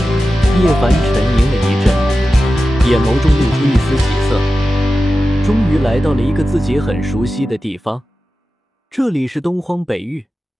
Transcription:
0.00 0.40 A1 medium
0.00 0.20 C3 medium
0.00 0.43 E3 medium
0.00 0.17 G3 medium
0.00 0.19 G3 medium
0.00 0.18 C4 medium
0.00 0.43 C4 medium
0.00 0.20 E4 medium
0.00 0.43 E4 medium
0.00 0.20 G4 medium
0.18 0.31 G3 medium
0.18 0.32 C4 medium
0.18 0.30 E4 medium
0.18 0.28 G4 medium
0.18 closed hi-hat medium
0.29 0.44 C4 soft
0.29 0.43 E4 soft
0.29 0.42 G4 medium
0.42 0.65 G1 medium
0.42 0.55 G2 medium
0.42 0.55 D3 medium
0.42 0.55 G3 medium
0.42 0.56 B3 medium
0.42 0.55 D4 medium
0.42 0.54 G4 medium
0.42 kick loud
0.42 closed hi-hat medium
0.55 0.90 G3 soft
0.55 0.91 B3 soft
0.55 0.91 D4 soft
0.55 0.91 G4 medium
0.65 1.58 G1 medium
0.65 1.86 D3 medium
0.65 0.67 E5 medium
0.65 closed hi-hat medium
0.69 0.91 F5 medium
0.90 1.14 G2 medium
0.90 1.15 D3 medium
0.90 1.12 G3 medium
0.90 1.14 B3 medium
0.90 1.15 D4 medium
0.90 1.16 G4 medium
0.90 1.03 E5 medium
0.90 kick loud
0.90 snare loud
0.90 closed hi-hat medium
1.03 1.49 D5 medium
1.13 1.26 G3 soft
1.13 1.26 B3 medium
1.13 1.26 D4 medium
1.13 1.24 G4 medium
1.13 closed hi-hat medium
1.25 1.51 G3 soft
1.25 1.51 B3 soft
1.25 1.50 D4 soft
1.25 1.49 G4 medium
1.38 3.27 G4 medium
1.38 kick medium
1.38 closed hi-hat medium
1.50 1.60 G3 soft
1.50 1.62 B3 soft
1.50 1.63 D4 soft
1.50 1.62 G4 soft
1.50 1.85 B4 medium
1.61 1.84 G2 medium
1.61 1.85 G3 medium
1.61 1.86 B3 medium
1.61 1.87 D4 medium
1.61 1.87 G4 medium
1.61 closed hi-hat soft
1.86 2.29 B1 medium
1.86 2.10 G2 medium
1.86 2.10 D3 medium
1.86 2.08 G3 medium
1.86 2.10 B3 medium
1.86 2.10 D4 medium
1.86 2.11 G4 medium
1.86 2.10 D5 medium
1.86 kick loud
1.86 snare loud
1.86 closed hi-hat medium
2.09 2.21 G3 medium
2.09 2.22 B3 medium
2.09 2.21 D4 medium
2.09 2.20 G4 medium
2.09 closed hi-hat medium
2.22 2.33 G3 soft
2.22 2.34 B3 soft
2.22 2.34 D4 soft
2.22 2.33 G4 soft
2.33 2.55 C2 medium
2.33 2.45 C3 medium
2.33 2.45 G3 medium
2.33 2.46 C4 medium
2.33 2.45 E4 medium
2.33 2.43 G4 medium
2.33 kick loud
2.33 closed hi-hat medium
2.44 2.80 C4 soft
2.44 2.81 E4 soft
2.44 2.80 G4 medium
2.56 3.48 C2 medium
2.56 2.79 E3 medium
2.56 closed hi-hat medium
2.80 3.04 C3 medium
2.80 3.74 E3 medium
2.80 3.02 G3 medium
2.80 3.03 C4 medium
2.80 3.04 E4 medium
2.80 3.05 G4 loud
2.80 kick loud
2.80 cross-stick medium
2.80 closed hi-hat medium
3.03 3.16 G3 medium
3.03 3.16 C4 medium
3.03 3.15 E4 medium
3.03 3.13 G4 medium
3.03 closed hi-hat medium
3.14 3.41 C4 soft
3.14 3.39 E4 medium
3.14 3.38 G4 medium
3.27 3.99 G4 medium
3.27 kick medium
3.27 snare soft
3.39 3.51 C4 soft
3.39 3.52 E4 soft
3.39 3.51 G4 medium
3.39 snare soft
3.51 3.74 C3 medium
3.51 3.74 G3 medium
3.51 3.74 C4 medium
3.51 3.75 E4 medium
3.51 3.76 G4 medium
3.64 high tom medium
3.74 3.97 A1 medium
3.74 3.98 C3 medium
3.74 3.97 E3 medium
3.74 3.99 G3 medium
3.74 3.99 C4 medium
3.74 4.00 E4 medium
3.74 4.00 G4 medium
3.74 kick loud
3.74 mid tom medium
3.95 7.45 G2 medium
3.95 7.48 D3 medium
3.95 7.49 D4 medium
3.95 kick medium
3.99 7.27 G1 medium
3.99 7.50 G3 medium
3.99 7.52 B3 medium
3.99 7.51 B4 medium
3.99 ride medium
4.04 7.54 D4 medium
4.04 7.56 G4 medium

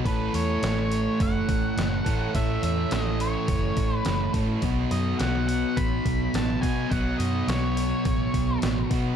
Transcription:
0.04 0.27 A1 loud
0.04 2.04 A2 medium
0.04 2.04 E3 medium
0.04 2.04 A3 medium
0.04 2.05 C#4 medium
0.04 2.03 A4 loud
0.04 0.32 B4 medium
0.04 kick loud
0.04 open hi-hat medium
0.10 2.04 A3 loud
0.34 0.56 E2 medium
0.34 1.22 C#5 medium
0.34 open hi-hat medium
0.63 1.06 A1 medium
0.63 snare loud
0.63 open hi-hat medium
0.78 snare soft
0.92 open hi-hat medium
1.20 1.42 F#1 loud
1.20 2.35 F#5 loud
1.20 kick loud
1.20 open hi-hat medium
1.49 1.71 A1 medium
1.49 kick medium
1.49 open hi-hat medium
1.77 1.99 F#1 medium
1.77 snare loud
1.77 open hi-hat medium
2.05 2.28 A2 medium
2.05 2.32 A2 medium
2.05 2.33 E3 medium
2.05 2.33 A3 medium
2.05 2.35 C#4 medium
2.05 2.32 A4 medium
2.05 kick medium
2.05 open hi-hat medium
2.33 2.56 A1 medium
2.33 4.32 A2 medium
2.33 4.33 E3 medium
2.33 4.33 A3 loud
2.33 4.35 C#4 loud
2.33 4.33 A4 medium
2.33 2.63 E5 medium
2.33 kick loud
2.33 open hi-hat medium
2.63 2.85 E2 medium
2.63 2.93 E5 medium
2.63 open hi-hat medium
2.91 3.35 A1 medium
2.91 3.19 D#5 medium
2.91 snare loud
2.91 open hi-hat medium
3.07 snare soft
3.20 3.97 C#5 medium
3.20 open hi-hat medium
3.48 3.70 F#1 medium
3.48 kick loud
3.48 open hi-hat medium
3.77 3.99 A1 medium
3.77 kick medium
3.77 open hi-hat medium
3.97 4.31 B4 medium
4.05 4.28 F#1 medium
4.05 snare loud
4.05 open hi-hat medium
4.21 snare soft
4.34 4.56 A2 medium
4.34 4.62 A2 medium
4.34 4.62 E3 medium
4.34 4.62 A3 medium
4.34 4.64 C#4 medium
4.34 4.61 A4 medium
4.34 kick medium
4.34 open hi-hat medium
4.62 4.85 B1 loud
4.62 6.61 B2 medium
4.62 6.61 F#3 medium
4.62 6.62 B3 medium
4.62 6.61 D#4 loud
4.62 6.60 F#4 loud
4.62 kick loud
4.62 open hi-hat medium
4.91 5.13 F#2 medium
4.91 5.19 D#5 medium
4.91 open hi-hat medium
5.19 5.63 B1 medium
5.19 5.47 F#5 loud
5.19 snare loud
5.19 open hi-hat medium
5.35 snare soft
5.48 5.78 F#5 medium
5.48 open hi-hat medium
5.77 5.99 A1 medium
5.77 6.35 B5 loud
5.77 kick loud
5.77 open hi-hat medium
6.05 6.27 B1 medium
6.05 kick medium
6.05 open hi-hat medium
6.34 6.56 A1 medium
6.34 6.61 A5 loud
6.34 snare loud
6.34 open hi-hat medium
6.50 snare soft
6.61 6.85 B2 medium
6.61 6.90 B2 medium
6.61 6.90 F#3 medium
6.61 6.90 B3 medium
6.61 6.90 D#4 medium
6.61 6.89 F#4 medium
6.61 6.92 G#5 medium
6.61 kick medium
6.61 open hi-hat medium
6.90 7.13 B1 loud
6.90 8.89 B2 medium
6.90 8.89 F#3 medium
6.90 8.90 B3 medium
6.90 8.90 D#4 medium
6.90 7.18 F#5 medium
6.90 kick loud
6.90 open hi-hat medium
6.94 8.89 F#4 medium
7.18 7.41 F#2 medium
7.18 7.48 D#5 medium
7.18 open hi-hat medium
7.48 7.91 B1 medium
7.48 8.58 C#5 medium
7.48 snare loud
7.48 open hi-hat medium
7.77 open hi-hat medium
8.05 8.27 A1 medium
8.05 kick loud
8.05 open hi-hat medium
8.34 8.56 B1 medium
8.34 kick medium
8.34 open hi-hat medium
8.62 8.84 A1 medium
8.62 snare loud
8.62 open hi-hat medium
8.78 snare soft
8.90 9.12 B2 medium
8.90 9.15 B2 medium
8.90 9.15 F#3 medium
8.90 9.15 B3 medium
8.90 9.15 D#4 medium
8.90 9.15 F#4 medium
8.90 kick medium
8.90 open hi-hat medium

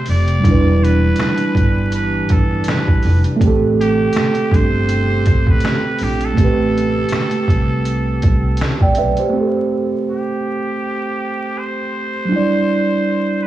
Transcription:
0.00 0.41 C3 medium
0.00 0.39 A3 medium
0.00 0.41 C4 medium
0.00 0.42 G4 medium
0.00 3.37 G4 medium
0.00 0.44 C5 medium
0.06 0.40 F1 medium
0.06 0.85 D5 loud
0.06 open hi-hat medium
0.28 closed hi-hat soft
0.40 3.35 G3 medium
0.40 3.36 D4 medium
0.44 1.09 E1 loud
0.44 3.38 E3 medium
0.44 3.38 D4 medium
0.44 3.38 E4 medium
0.44 kick loud
0.44 closed hi-hat medium
0.51 3.40 B4 medium
0.83 1.94 B4 loud
0.83 closed hi-hat medium
1.16 snare medium
1.16 closed hi-hat medium
1.20 finger snap medium
1.38 closed hi-hat soft
1.55 2.20 G1 medium
1.55 kick medium
1.55 closed hi-hat medium
1.92 2.33 B4 medium
1.92 closed hi-hat medium
2.29 2.63 G1 medium
2.29 2.68 A4 medium
2.29 kick medium
2.29 closed hi-hat medium
2.64 closed hi-hat medium
2.68 3.23 B4 medium
2.68 finger snap medium
2.68 snare loud
2.88 kick medium
3.03 3.23 F1 medium
3.03 open hi-hat medium
3.24 closed hi-hat soft
3.36 6.31 A3 medium
3.36 6.33 C4 medium
3.41 4.06 A1 medium
3.41 9.30 C3 medium
3.41 9.30 C4 medium
3.41 6.34 G4 medium
3.41 6.35 G4 medium
3.41 kick loud
3.41 closed hi-hat medium
3.47 6.37 A4 medium
3.80 4.56 G4 loud
3.80 closed hi-hat medium
4.13 snare loud
4.13 closed hi-hat medium
4.17 finger snap medium
4.35 closed hi-hat soft
4.52 5.44 G1 medium
4.52 5.52 C5 loud
4.52 kick loud
4.52 closed hi-hat medium
4.89 closed hi-hat medium
5.26 kick medium
5.26 closed hi-hat medium
5.47 5.61 A1 medium
5.47 6.05 B4 loud
5.47 kick medium
5.60 closed hi-hat medium
5.65 finger snap medium
5.65 snare loud
5.99 6.33 A#1 medium
5.99 open hi-hat medium
6.03 6.26 G4 medium
6.21 8.98 A4 loud
6.21 closed hi-hat soft
6.33 9.28 A3 medium
6.33 9.30 C4 medium
6.33 kick loud
6.38 7.02 A1 loud
6.38 9.31 G4 medium
6.38 8.57 G4 medium
6.38 closed hi-hat medium
6.44 8.59 B4 medium
6.78 closed hi-hat medium
7.09 snare loud
7.09 closed hi-hat medium
7.13 finger snap medium
7.31 closed hi-hat soft
7.48 8.13 C2 medium
7.48 kick loud
7.48 closed hi-hat medium
7.85 closed hi-hat medium
8.22 8.55 C2 medium
8.22 kick medium
8.22 closed hi-hat medium
8.57 closed hi-hat medium
8.61 finger snap medium
8.61 snare loud
8.81 8.97 D5 soft
8.81 8.96 G5 medium
8.81 kick medium
8.95 9.16 B1 medium
8.95 9.18 B4 medium
8.95 9.18 E5 medium
8.95 closed hi-hat medium
9.17 9.36 G4 medium
9.17 9.46 C5 medium
9.17 closed hi-hat soft
9.29 12.24 A3 medium
9.29 12.26 C4 medium
9.37 12.28 G4 medium
9.37 9.45 A4 medium
9.47 12.33 C5 medium
10.10 11.60 G4 medium
11.58 13.44 C5 loud
12.25 12.35 F#3 soft
12.25 13.46 D4 medium
12.32 13.46 G3 medium
12.32 13.46 E4 medium
12.36 13.46 D5 medium
13.43 13.46 B4 medium

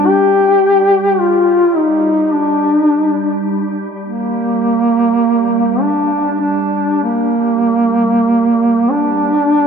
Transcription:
0.00 8.91 G3 soft
0.06 1.21 G4 loud
1.20 1.78 F4 medium
1.76 2.35 D#4 medium
2.34 3.48 D4 medium
4.05 5.83 A#3 medium
5.81 6.40 D4 medium
6.41 6.99 D4 medium
7.04 8.92 A#3 medium
8.91 9.67 G3 soft
8.91 9.67 D4 loud

